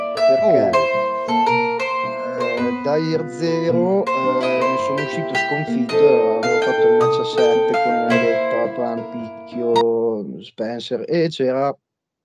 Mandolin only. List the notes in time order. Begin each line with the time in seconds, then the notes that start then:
Already playing: D5
0.17 E5
0.73 C5
1.28 A4
1.46 A#4
1.80 C5
2.40 C5
2.57 B4
4.07 C5
4.43 D#5
4.62 C5
4.98 G4
5.35 G4
5.89 D#5
6.43 F5
6.62 G5
7.01 D#6
7.38 G5
7.74 F5
8.10 E4 C5
9.76 A#5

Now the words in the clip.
perché Oh, Eh, da Year Zero eh, ne sono uscito sconfitto, avevo fatto il match a 7 con Elettra, Pan, Picchio, Spencer e c'era